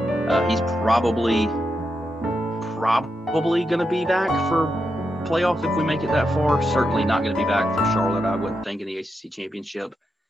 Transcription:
0.00 0.36 E2 medium
0.00 0.36 B2 medium
0.00 0.36 F#3 medium
0.00 0.10 G#3 soft
0.00 0.11 D4 medium
0.00 0.36 F#4 medium
0.00 0.36 G#4 medium
0.00 0.37 B4 medium
0.00 0.37 C#5 medium
0.00 0.36 E5 medium
0.08 0.31 G#3 soft
0.08 0.31 D4 medium
0.08 0.32 D5 medium
0.30 0.55 F2 medium
0.30 1.22 F4 medium
0.30 1.22 A4 medium
0.30 1.26 C5 loud
0.56 0.77 A3 soft
0.56 0.78 C4 soft
0.81 1.05 A3 medium
1.06 1.26 A3 soft
1.06 1.27 C4 soft
1.28 1.52 E2 medium
1.28 1.53 D4 medium
1.28 2.21 E4 medium
1.28 2.25 G#4 medium
1.54 1.74 B3 soft
1.54 1.74 D4 soft
1.78 2.16 E3 soft
2.02 2.24 B3 soft
2.02 2.24 D4 soft
2.21 4.21 A2 medium
2.21 4.21 E3 soft
2.21 4.22 A3 soft
2.21 3.25 E4 medium
2.21 3.27 A4 medium
2.26 3.25 C#4 soft
3.27 3.75 A4 medium
3.27 3.78 F#5 medium
3.79 4.03 B4 medium
3.79 4.03 G#5 medium
4.05 4.27 C#5 medium
4.05 4.28 A5 medium
4.28 6.05 F#1 medium
4.28 6.05 F#2 medium
4.28 5.62 F#5 medium
4.28 5.65 C#6 loud
4.52 4.89 C#4 medium
4.74 5.11 A3 medium
4.98 5.34 F#3 soft
5.20 5.55 C#4 medium
5.44 5.78 A3 medium
5.63 6.00 F#3 medium
5.63 6.05 D5 medium
5.63 6.07 B5 medium
5.88 6.09 C#3 soft
6.08 6.92 F1 medium
6.08 6.93 F2 medium
6.08 6.49 C#5 medium
6.08 6.51 A5 medium
6.30 6.64 C#4 medium
6.49 6.86 G#3 medium
6.49 6.71 B4 medium
6.49 6.71 G#5 medium
6.70 6.94 F3 soft
6.70 6.92 D5 medium
6.70 6.93 B5 medium
6.91 7.77 F#2 medium
6.91 7.33 C#5 medium
6.91 7.36 A5 medium
7.16 7.50 C#4 medium
7.35 7.71 A3 medium
7.35 7.56 D5 medium
7.35 7.57 B5 loud
7.57 7.80 F#3 medium
7.57 7.78 E5 medium
7.57 7.79 C#6 medium
7.78 8.64 A1 medium
7.78 8.64 A2 medium
7.78 8.64 A5 medium
7.78 8.64 E6 loud
8.02 8.35 E4 medium
8.23 8.57 C#4 medium
8.44 8.64 A3 soft

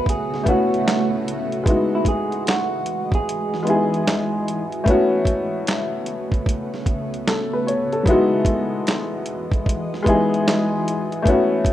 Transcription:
0.00 1.63 C#3 medium
0.00 0.44 A3 medium
0.00 1.63 A3 medium
0.00 0.45 B3 medium
0.00 1.63 B3 medium
0.00 0.47 C#4 medium
0.00 0.49 E4 medium
0.00 0.50 F#4 medium
0.00 11.21 F#4 medium
0.06 0.44 G#4 medium
0.06 kick medium
0.06 closed hi-hat medium
0.34 snare soft
0.44 1.25 A3 medium
0.44 1.25 B3 medium
0.44 1.26 C#4 medium
0.44 kick medium
0.44 closed hi-hat medium
0.48 1.27 E4 medium
0.48 1.09 F#4 medium
0.48 1.28 F#4 medium
0.74 closed hi-hat soft
0.88 snare loud
0.88 clap medium
0.88 closed hi-hat medium
1.28 closed hi-hat medium
1.52 closed hi-hat soft
1.64 4.83 E3 medium
1.64 2.75 G#3 medium
1.64 4.83 G#3 medium
1.64 2.76 B3 medium
1.64 2.77 D#4 medium
1.64 4.83 D#5 medium
1.64 kick loud
1.64 closed hi-hat medium
1.69 2.78 E4 medium
1.69 2.78 F#4 medium
1.95 2.06 E4 medium
2.05 2.43 G#4 medium
2.05 kick medium
2.05 closed hi-hat medium
2.32 closed hi-hat soft
2.47 3.09 F#4 medium
2.47 snare loud
2.47 clap medium
2.47 closed hi-hat medium
2.86 closed hi-hat medium
3.12 4.03 G#4 medium
3.12 kick loud
3.12 closed hi-hat soft
3.29 closed hi-hat medium
3.54 snare soft
3.63 4.44 G#3 medium
3.63 4.45 B3 medium
3.63 4.46 D#4 medium
3.67 4.47 E4 medium
3.67 4.48 G#4 medium
3.67 closed hi-hat medium
3.94 closed hi-hat soft
4.08 snare loud
4.08 clap medium
4.08 closed hi-hat medium
4.48 closed hi-hat medium
4.72 closed hi-hat soft
4.84 8.03 C#3 medium
4.84 5.95 A3 medium
4.84 8.03 A3 medium
4.84 5.96 B3 medium
4.84 8.03 B3 medium
4.84 5.97 C#4 medium
4.84 kick loud
4.84 closed hi-hat medium
4.89 5.98 E4 medium
4.89 5.98 F#4 loud
5.25 kick medium
5.25 closed hi-hat medium
5.67 snare loud
5.67 clap medium
5.67 closed hi-hat medium
6.06 closed hi-hat medium
6.32 kick medium
6.32 closed hi-hat soft
6.46 kick medium
6.46 closed hi-hat medium
6.74 snare soft
6.86 kick medium
6.86 closed hi-hat medium
7.14 closed hi-hat soft
7.27 7.51 A4 medium
7.27 snare loud
7.27 clap medium
7.27 closed hi-hat medium
7.53 7.66 B4 medium
7.67 7.91 C#5 medium
7.67 closed hi-hat medium
7.93 8.30 A4 medium
7.93 closed hi-hat soft
8.03 11.22 E3 medium
8.03 8.13 F#3 medium
8.03 11.22 G#3 medium
8.03 9.16 B3 medium
8.03 9.17 D#4 medium
8.03 11.22 D#5 medium
8.03 kick loud
8.07 9.18 G#3 medium
8.07 9.17 E4 medium
8.07 9.18 F#4 loud
8.07 closed hi-hat medium
8.45 kick medium
8.45 closed hi-hat medium
8.87 snare loud
8.87 clap medium
8.87 closed hi-hat medium
9.26 closed hi-hat medium
9.52 kick loud
9.52 closed hi-hat soft
9.66 kick medium
9.66 closed hi-hat medium
9.94 snare soft
10.03 10.84 G#3 medium
10.03 10.85 B3 medium
10.03 10.86 D#4 medium
10.03 kick medium
10.07 10.87 E4 medium
10.07 10.88 G#4 medium
10.07 closed hi-hat medium
10.34 closed hi-hat soft
10.48 snare loud
10.48 clap medium
10.48 closed hi-hat medium
10.88 closed hi-hat medium
11.12 closed hi-hat soft
11.22 11.73 A3 medium
11.22 11.73 B3 medium
11.22 11.73 C#4 medium
11.22 kick loud
11.27 11.73 E4 medium
11.27 11.73 F#4 medium
11.27 closed hi-hat medium
11.65 kick medium
11.65 closed hi-hat medium

